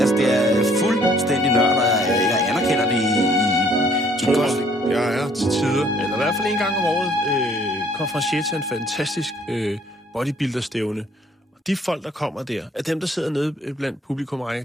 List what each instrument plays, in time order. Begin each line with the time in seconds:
Already playing: felt piano G#2 D#3 G#4
0.00 felt piano G#3 D#4 F#4 B4, violin section C#5
0.51 felt piano G#3 D#4 F#4 B4
0.76 violin section B4
1.01 felt piano F#2 C#3 A#3 C#4 F#4 C#5, violin section F#5
1.27 violin section F#5
1.54 felt piano A#3 C#4 F#4 C#5
2.07 felt piano A#3 C#4 F#4 A#4, violin section G#5
2.60 felt piano A#3 C#4 F#4 C#5, violin section F#5
3.15 felt piano A#3 C#4 F#4 A#4
3.70 felt piano A#3 C#4 F#4 D#5
4.26 felt piano A#3 C#4 F#4 G#4
4.83 felt piano A#3 C#4 F#4 G#4
5.38 felt piano G#1 G#3 D#4
5.43 felt piano F#4 B4, violin section G#5